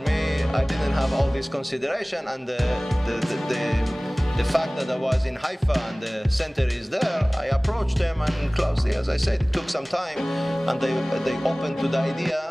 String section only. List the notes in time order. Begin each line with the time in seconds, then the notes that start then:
0.05 E3 G#3 B3 C#4
0.69 E3 G#3 B3 C#4
2.60 D3 F#3 B3 D4
3.21 D3 F#3 B3 D4
4.17 D3 F#3 B3 D4
10.16 E3 G#3 B3 C#4
10.79 E3 G#3 B3 C#4
11.76 E3 G#3 B3 C#4